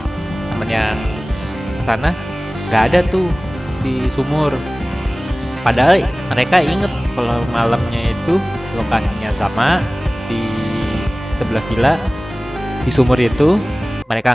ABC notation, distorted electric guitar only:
X:1
M:4/4
L:1/8
Q:1/4=120
K:none
V:1 name="Distorted electric guitar" clef=bass
[G,,D,G,] [D,G,] [G,,D,G,] [D,G,]3 [G,,D,G,] [D,G,] | [G,,D,G,] [D,G,] [G,,D,G,] [D,G,]3 [G,,D,G,] [D,G,] | [C,G,C] [G,C] [C,G,C] [G,C]3 [C,G,C] [G,C] | [C,G,C] [G,C] [C,G,C] [G,C]3 [C,G,C] [G,C] |
[G,,D,G,] [D,G,] [G,,D,G,] [D,G,]3 [G,,D,G,] [D,G,] | [G,,D,G,] [D,G,] [G,,D,G,] [D,G,]3 [G,,D,G,] [D,G,] | [_A,,_E,_A,] [E,A,] [A,,E,A,] [E,A,]3 [A,,E,A,] [E,A,] |]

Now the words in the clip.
temen yang ke sana nggak ada tuh si sumur. Padahal mereka inget kalau malamnya itu lokasinya sama di sebelah villa. Di sumur itu mereka